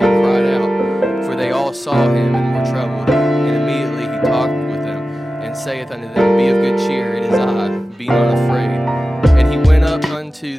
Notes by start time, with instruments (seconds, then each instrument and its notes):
0.00 upright piano G3 F4 A4
0.05 upright piano A#4
0.80 upright piano C4 A4
1.02 upright piano E4 C5
1.40 upright piano F4 D5
1.92 upright piano C3 A#3 F4
1.96 upright piano D5
2.34 upright piano G5
2.55 upright piano E5
3.07 upright piano D3 C4 F4
3.11 upright piano E5
4.22 upright piano D3 C4 F4
4.26 upright piano E5
6.16 upright piano G3 F4 A4
6.20 upright piano A#4
7.30 upright piano G3 F4 A4
7.34 upright piano C5
8.08 upright piano C3 A#3 F4 F5
8.12 upright piano D5
8.32 upright piano G5
8.49 upright piano G5
8.87 upright piano A#5
9.23 upright piano D3 C4 F4, kick, closed hi-hat
9.28 upright piano E5
9.64 kick, closed hi-hat
9.87 closed hi-hat
10.02 cross-stick, closed hi-hat